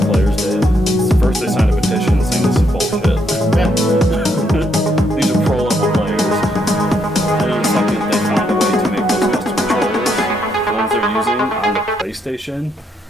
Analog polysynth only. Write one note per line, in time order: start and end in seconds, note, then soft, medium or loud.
0.00 0.53 G#2 medium
0.00 0.53 G#3 loud
0.62 1.98 F#3 medium
0.62 1.98 F#4 loud
3.53 4.40 B3 medium
3.53 4.40 B4 loud
4.50 5.85 D#3 medium
4.50 5.85 D#4 loud
7.40 8.27 G#2 medium
7.40 8.27 G#3 loud
8.37 9.72 F#3 medium
8.37 9.72 F#4 loud